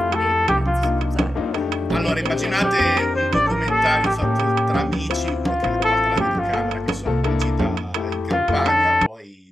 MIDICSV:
0, 0, Header, 1, 5, 480
1, 0, Start_track
1, 0, Key_signature, -1, "major"
1, 0, Tempo, 355872
1, 1128, Time_signature, 4, 2, 24, 8
1, 12226, End_track
2, 0, Start_track
2, 0, Title_t, "Trumpet"
2, 0, Program_c, 0, 56
2, 0, Note_on_c, 0, 65, 87
2, 193, Note_on_c, 0, 69, 104
2, 213, Note_off_c, 0, 65, 0
2, 648, Note_off_c, 0, 69, 0
2, 656, Note_on_c, 0, 67, 87
2, 762, Note_off_c, 0, 67, 0
2, 898, Note_on_c, 0, 65, 69
2, 1340, Note_off_c, 0, 65, 0
2, 3535, Note_on_c, 0, 67, 82
2, 4028, Note_on_c, 0, 70, 92
2, 4049, Note_off_c, 0, 67, 0
2, 4247, Note_off_c, 0, 70, 0
2, 4255, Note_on_c, 0, 72, 84
2, 4475, Note_off_c, 0, 72, 0
2, 4504, Note_on_c, 0, 74, 96
2, 4680, Note_on_c, 0, 69, 69
2, 4701, Note_off_c, 0, 74, 0
2, 4734, Note_on_c, 0, 70, 87
2, 4754, Note_off_c, 0, 69, 0
2, 4971, Note_off_c, 0, 70, 0
2, 4992, Note_on_c, 0, 69, 99
2, 5427, Note_off_c, 0, 69, 0
2, 5471, Note_on_c, 0, 67, 77
2, 5574, Note_off_c, 0, 67, 0
2, 5709, Note_on_c, 0, 67, 78
2, 6604, Note_off_c, 0, 67, 0
2, 7378, Note_on_c, 0, 65, 82
2, 7819, Note_off_c, 0, 65, 0
2, 7878, Note_on_c, 0, 69, 108
2, 8309, Note_off_c, 0, 69, 0
2, 8357, Note_on_c, 0, 67, 86
2, 8610, Note_on_c, 0, 65, 75
2, 8630, Note_off_c, 0, 67, 0
2, 9068, Note_off_c, 0, 65, 0
2, 11212, Note_on_c, 0, 65, 80
2, 11655, Note_off_c, 0, 65, 0
2, 11684, Note_on_c, 0, 69, 96
2, 12226, Note_off_c, 0, 69, 0
2, 12226, End_track
3, 0, Start_track
3, 0, Title_t, "Grand piano"
3, 0, Program_c, 1, 0
3, 147, Note_on_c, 1, 57, 72
3, 155, Note_on_c, 1, 64, 65
3, 165, Note_on_c, 1, 67, 80
3, 830, Note_off_c, 1, 57, 0
3, 834, Note_off_c, 1, 64, 0
3, 839, Note_off_c, 1, 67, 0
3, 1115, Note_on_c, 1, 58, 65
3, 1119, Note_on_c, 1, 62, 62
3, 1128, Note_on_c, 1, 63, 64
3, 1140, Note_on_c, 1, 65, 72
3, 1625, Note_off_c, 1, 58, 0
3, 1628, Note_off_c, 1, 62, 0
3, 1632, Note_off_c, 1, 63, 0
3, 1638, Note_off_c, 1, 65, 0
3, 1826, Note_on_c, 1, 58, 85
3, 1832, Note_on_c, 1, 62, 76
3, 1842, Note_on_c, 1, 63, 84
3, 1848, Note_on_c, 1, 65, 98
3, 2005, Note_off_c, 1, 58, 0
3, 2008, Note_off_c, 1, 62, 0
3, 2013, Note_off_c, 1, 63, 0
3, 2016, Note_off_c, 1, 65, 0
3, 2071, Note_on_c, 1, 57, 89
3, 2076, Note_on_c, 1, 62, 84
3, 2083, Note_on_c, 1, 63, 80
3, 2092, Note_on_c, 1, 67, 99
3, 2751, Note_off_c, 1, 57, 0
3, 2754, Note_off_c, 1, 62, 0
3, 2757, Note_off_c, 1, 63, 0
3, 2762, Note_off_c, 1, 67, 0
3, 3035, Note_on_c, 1, 60, 79
3, 3048, Note_on_c, 1, 62, 72
3, 3055, Note_on_c, 1, 67, 86
3, 3545, Note_off_c, 1, 60, 0
3, 3552, Note_off_c, 1, 62, 0
3, 3555, Note_off_c, 1, 67, 0
3, 3757, Note_on_c, 1, 60, 71
3, 3769, Note_on_c, 1, 62, 63
3, 3780, Note_on_c, 1, 67, 82
3, 3930, Note_off_c, 1, 60, 0
3, 3936, Note_off_c, 1, 62, 0
3, 3942, Note_off_c, 1, 67, 0
3, 3988, Note_on_c, 1, 60, 75
3, 4000, Note_on_c, 1, 62, 70
3, 4010, Note_on_c, 1, 67, 86
3, 4670, Note_off_c, 1, 60, 0
3, 4676, Note_off_c, 1, 62, 0
3, 4681, Note_off_c, 1, 67, 0
3, 4947, Note_on_c, 1, 58, 71
3, 4959, Note_on_c, 1, 61, 59
3, 4967, Note_on_c, 1, 67, 72
3, 5461, Note_off_c, 1, 58, 0
3, 5467, Note_off_c, 1, 61, 0
3, 5471, Note_off_c, 1, 67, 0
3, 5679, Note_on_c, 1, 58, 80
3, 5687, Note_on_c, 1, 61, 75
3, 5696, Note_on_c, 1, 67, 85
3, 5851, Note_off_c, 1, 58, 0
3, 5855, Note_off_c, 1, 61, 0
3, 5859, Note_off_c, 1, 67, 0
3, 5910, Note_on_c, 1, 58, 70
3, 5920, Note_on_c, 1, 61, 66
3, 5928, Note_on_c, 1, 67, 85
3, 6590, Note_off_c, 1, 58, 0
3, 6595, Note_off_c, 1, 61, 0
3, 6599, Note_off_c, 1, 67, 0
3, 6874, Note_on_c, 1, 60, 80
3, 6887, Note_on_c, 1, 64, 73
3, 6897, Note_on_c, 1, 65, 87
3, 7384, Note_off_c, 1, 60, 0
3, 7391, Note_off_c, 1, 64, 0
3, 7396, Note_off_c, 1, 65, 0
3, 7584, Note_on_c, 1, 60, 73
3, 7594, Note_on_c, 1, 64, 69
3, 7603, Note_on_c, 1, 65, 83
3, 7763, Note_off_c, 1, 60, 0
3, 7768, Note_off_c, 1, 64, 0
3, 7773, Note_off_c, 1, 65, 0
3, 7821, Note_on_c, 1, 60, 80
3, 7834, Note_on_c, 1, 64, 72
3, 7842, Note_on_c, 1, 65, 88
3, 8505, Note_off_c, 1, 60, 0
3, 8512, Note_off_c, 1, 64, 0
3, 8516, Note_off_c, 1, 65, 0
3, 8793, Note_on_c, 1, 58, 63
3, 8800, Note_on_c, 1, 65, 64
3, 8812, Note_on_c, 1, 69, 79
3, 9303, Note_off_c, 1, 58, 0
3, 9307, Note_off_c, 1, 65, 0
3, 9313, Note_off_c, 1, 69, 0
3, 9509, Note_on_c, 1, 58, 83
3, 9521, Note_on_c, 1, 65, 79
3, 9533, Note_on_c, 1, 69, 104
3, 9685, Note_off_c, 1, 58, 0
3, 9691, Note_off_c, 1, 65, 0
3, 9698, Note_off_c, 1, 69, 0
3, 9756, Note_on_c, 1, 58, 99
3, 9767, Note_on_c, 1, 62, 89
3, 9773, Note_on_c, 1, 64, 87
3, 9774, Note_on_c, 1, 69, 99
3, 10433, Note_off_c, 1, 58, 0
3, 10438, Note_off_c, 1, 62, 0
3, 10441, Note_off_c, 1, 64, 0
3, 10442, Note_off_c, 1, 69, 0
3, 10721, Note_on_c, 1, 57, 83
3, 10733, Note_on_c, 1, 64, 77
3, 10740, Note_on_c, 1, 67, 90
3, 11227, Note_off_c, 1, 57, 0
3, 11233, Note_off_c, 1, 64, 0
3, 11237, Note_off_c, 1, 67, 0
3, 11446, Note_on_c, 1, 57, 84
3, 11456, Note_on_c, 1, 64, 73
3, 11461, Note_on_c, 1, 67, 84
3, 11614, Note_off_c, 1, 57, 0
3, 11619, Note_off_c, 1, 64, 0
3, 11621, Note_off_c, 1, 67, 0
3, 11673, Note_on_c, 1, 61, 79
3, 11684, Note_on_c, 1, 63, 70
3, 11690, Note_on_c, 1, 69, 87
3, 12226, Note_off_c, 1, 61, 0
3, 12226, Note_off_c, 1, 63, 0
3, 12226, Note_off_c, 1, 69, 0
3, 12226, End_track
4, 0, Start_track
4, 0, Title_t, "Upright bass"
4, 0, Program_c, 2, 32
4, 0, Note_on_c, 2, 41, 97
4, 600, Note_off_c, 2, 41, 0
4, 651, Note_on_c, 2, 36, 88
4, 1772, Note_off_c, 2, 36, 0
4, 1847, Note_on_c, 2, 41, 93
4, 2517, Note_off_c, 2, 41, 0
4, 2562, Note_on_c, 2, 34, 90
4, 3687, Note_off_c, 2, 34, 0
4, 3767, Note_on_c, 2, 41, 93
4, 4437, Note_off_c, 2, 41, 0
4, 4492, Note_on_c, 2, 33, 97
4, 5611, Note_off_c, 2, 33, 0
4, 5686, Note_on_c, 2, 45, 94
4, 6356, Note_off_c, 2, 45, 0
4, 6389, Note_on_c, 2, 38, 90
4, 7520, Note_off_c, 2, 38, 0
4, 7598, Note_on_c, 2, 33, 94
4, 8271, Note_off_c, 2, 33, 0
4, 8322, Note_on_c, 2, 31, 90
4, 9446, Note_off_c, 2, 31, 0
4, 9517, Note_on_c, 2, 36, 94
4, 10191, Note_off_c, 2, 36, 0
4, 10238, Note_on_c, 2, 41, 94
4, 11364, Note_off_c, 2, 41, 0
4, 11435, Note_on_c, 2, 41, 97
4, 12109, Note_off_c, 2, 41, 0
4, 12156, Note_on_c, 2, 34, 96
4, 12226, Note_off_c, 2, 34, 0
4, 12226, End_track
5, 0, Start_track
5, 0, Title_t, "Drums"
5, 167, Note_on_c, 9, 65, 89
5, 182, Note_on_c, 9, 63, 33
5, 301, Note_off_c, 9, 65, 0
5, 317, Note_off_c, 9, 63, 0
5, 417, Note_on_c, 9, 63, 37
5, 552, Note_off_c, 9, 63, 0
5, 649, Note_on_c, 9, 65, 93
5, 653, Note_on_c, 9, 63, 84
5, 783, Note_off_c, 9, 65, 0
5, 788, Note_off_c, 9, 63, 0
5, 885, Note_on_c, 9, 63, 73
5, 1020, Note_off_c, 9, 63, 0
5, 1125, Note_on_c, 9, 65, 67
5, 1126, Note_on_c, 9, 63, 35
5, 1260, Note_off_c, 9, 65, 0
5, 1261, Note_off_c, 9, 63, 0
5, 1365, Note_on_c, 9, 65, 61
5, 1373, Note_on_c, 9, 63, 32
5, 1500, Note_off_c, 9, 65, 0
5, 1508, Note_off_c, 9, 63, 0
5, 1601, Note_on_c, 9, 65, 87
5, 1606, Note_on_c, 9, 63, 94
5, 1736, Note_off_c, 9, 65, 0
5, 1741, Note_off_c, 9, 63, 0
5, 1853, Note_on_c, 9, 63, 32
5, 1988, Note_off_c, 9, 63, 0
5, 2082, Note_on_c, 9, 65, 65
5, 2090, Note_on_c, 9, 63, 33
5, 2217, Note_off_c, 9, 65, 0
5, 2225, Note_off_c, 9, 63, 0
5, 2319, Note_on_c, 9, 65, 88
5, 2333, Note_on_c, 9, 63, 33
5, 2454, Note_off_c, 9, 65, 0
5, 2468, Note_off_c, 9, 63, 0
5, 2563, Note_on_c, 9, 63, 76
5, 2569, Note_on_c, 9, 66, 70
5, 2698, Note_off_c, 9, 63, 0
5, 2704, Note_off_c, 9, 66, 0
5, 2803, Note_on_c, 9, 63, 78
5, 2811, Note_on_c, 9, 65, 66
5, 2938, Note_off_c, 9, 63, 0
5, 2946, Note_off_c, 9, 65, 0
5, 3041, Note_on_c, 9, 63, 35
5, 3043, Note_on_c, 9, 65, 92
5, 3176, Note_off_c, 9, 63, 0
5, 3178, Note_off_c, 9, 65, 0
5, 3282, Note_on_c, 9, 63, 33
5, 3288, Note_on_c, 9, 65, 61
5, 3417, Note_off_c, 9, 63, 0
5, 3423, Note_off_c, 9, 65, 0
5, 3526, Note_on_c, 9, 63, 96
5, 3661, Note_off_c, 9, 63, 0
5, 3767, Note_on_c, 9, 65, 55
5, 3773, Note_on_c, 9, 63, 33
5, 3901, Note_off_c, 9, 65, 0
5, 3908, Note_off_c, 9, 63, 0
5, 4006, Note_on_c, 9, 65, 89
5, 4009, Note_on_c, 9, 63, 34
5, 4141, Note_off_c, 9, 65, 0
5, 4144, Note_off_c, 9, 63, 0
5, 4255, Note_on_c, 9, 63, 38
5, 4390, Note_off_c, 9, 63, 0
5, 4487, Note_on_c, 9, 65, 88
5, 4493, Note_on_c, 9, 63, 78
5, 4621, Note_off_c, 9, 65, 0
5, 4628, Note_off_c, 9, 63, 0
5, 4730, Note_on_c, 9, 63, 75
5, 4865, Note_off_c, 9, 63, 0
5, 4964, Note_on_c, 9, 65, 68
5, 4977, Note_on_c, 9, 63, 35
5, 5099, Note_off_c, 9, 65, 0
5, 5112, Note_off_c, 9, 63, 0
5, 5204, Note_on_c, 9, 65, 68
5, 5214, Note_on_c, 9, 63, 32
5, 5338, Note_off_c, 9, 65, 0
5, 5349, Note_off_c, 9, 63, 0
5, 5450, Note_on_c, 9, 63, 86
5, 5450, Note_on_c, 9, 65, 81
5, 5585, Note_off_c, 9, 63, 0
5, 5585, Note_off_c, 9, 65, 0
5, 5684, Note_on_c, 9, 63, 34
5, 5819, Note_off_c, 9, 63, 0
5, 5921, Note_on_c, 9, 63, 33
5, 5927, Note_on_c, 9, 65, 68
5, 6056, Note_off_c, 9, 63, 0
5, 6062, Note_off_c, 9, 65, 0
5, 6164, Note_on_c, 9, 63, 34
5, 6167, Note_on_c, 9, 65, 81
5, 6298, Note_off_c, 9, 63, 0
5, 6302, Note_off_c, 9, 65, 0
5, 6395, Note_on_c, 9, 63, 80
5, 6410, Note_on_c, 9, 66, 70
5, 6530, Note_off_c, 9, 63, 0
5, 6545, Note_off_c, 9, 66, 0
5, 6638, Note_on_c, 9, 63, 76
5, 6647, Note_on_c, 9, 65, 63
5, 6772, Note_off_c, 9, 63, 0
5, 6782, Note_off_c, 9, 65, 0
5, 6886, Note_on_c, 9, 65, 90
5, 7021, Note_off_c, 9, 65, 0
5, 7114, Note_on_c, 9, 63, 31
5, 7120, Note_on_c, 9, 65, 65
5, 7249, Note_off_c, 9, 63, 0
5, 7255, Note_off_c, 9, 65, 0
5, 7354, Note_on_c, 9, 63, 90
5, 7489, Note_off_c, 9, 63, 0
5, 7599, Note_on_c, 9, 63, 32
5, 7606, Note_on_c, 9, 65, 62
5, 7733, Note_off_c, 9, 63, 0
5, 7741, Note_off_c, 9, 65, 0
5, 7837, Note_on_c, 9, 63, 33
5, 7851, Note_on_c, 9, 65, 86
5, 7972, Note_off_c, 9, 63, 0
5, 7986, Note_off_c, 9, 65, 0
5, 8069, Note_on_c, 9, 63, 34
5, 8204, Note_off_c, 9, 63, 0
5, 8312, Note_on_c, 9, 63, 87
5, 8326, Note_on_c, 9, 65, 94
5, 8326, Note_on_c, 9, 66, 71
5, 8447, Note_off_c, 9, 63, 0
5, 8461, Note_off_c, 9, 65, 0
5, 8461, Note_off_c, 9, 66, 0
5, 8562, Note_on_c, 9, 63, 76
5, 8697, Note_off_c, 9, 63, 0
5, 8811, Note_on_c, 9, 63, 32
5, 8812, Note_on_c, 9, 65, 67
5, 8946, Note_off_c, 9, 63, 0
5, 8947, Note_off_c, 9, 65, 0
5, 9049, Note_on_c, 9, 63, 30
5, 9052, Note_on_c, 9, 65, 64
5, 9183, Note_off_c, 9, 63, 0
5, 9187, Note_off_c, 9, 65, 0
5, 9277, Note_on_c, 9, 63, 93
5, 9290, Note_on_c, 9, 65, 89
5, 9412, Note_off_c, 9, 63, 0
5, 9425, Note_off_c, 9, 65, 0
5, 9528, Note_on_c, 9, 63, 32
5, 9663, Note_off_c, 9, 63, 0
5, 9768, Note_on_c, 9, 65, 66
5, 9772, Note_on_c, 9, 63, 37
5, 9903, Note_off_c, 9, 65, 0
5, 9907, Note_off_c, 9, 63, 0
5, 10000, Note_on_c, 9, 65, 89
5, 10016, Note_on_c, 9, 63, 38
5, 10135, Note_off_c, 9, 65, 0
5, 10150, Note_off_c, 9, 63, 0
5, 10243, Note_on_c, 9, 66, 69
5, 10245, Note_on_c, 9, 63, 91
5, 10378, Note_off_c, 9, 66, 0
5, 10380, Note_off_c, 9, 63, 0
5, 10483, Note_on_c, 9, 65, 67
5, 10617, Note_off_c, 9, 65, 0
5, 10715, Note_on_c, 9, 65, 102
5, 10729, Note_on_c, 9, 63, 36
5, 10849, Note_off_c, 9, 65, 0
5, 10864, Note_off_c, 9, 63, 0
5, 10956, Note_on_c, 9, 65, 61
5, 10967, Note_on_c, 9, 63, 33
5, 11091, Note_off_c, 9, 65, 0
5, 11101, Note_off_c, 9, 63, 0
5, 11203, Note_on_c, 9, 63, 89
5, 11338, Note_off_c, 9, 63, 0
5, 11438, Note_on_c, 9, 63, 33
5, 11439, Note_on_c, 9, 65, 59
5, 11573, Note_off_c, 9, 63, 0
5, 11574, Note_off_c, 9, 65, 0
5, 11677, Note_on_c, 9, 63, 34
5, 11678, Note_on_c, 9, 65, 86
5, 11812, Note_off_c, 9, 63, 0
5, 11813, Note_off_c, 9, 65, 0
5, 11921, Note_on_c, 9, 63, 38
5, 12055, Note_off_c, 9, 63, 0
5, 12157, Note_on_c, 9, 63, 87
5, 12158, Note_on_c, 9, 65, 84
5, 12226, Note_off_c, 9, 63, 0
5, 12226, Note_off_c, 9, 65, 0
5, 12226, End_track
0, 0, End_of_file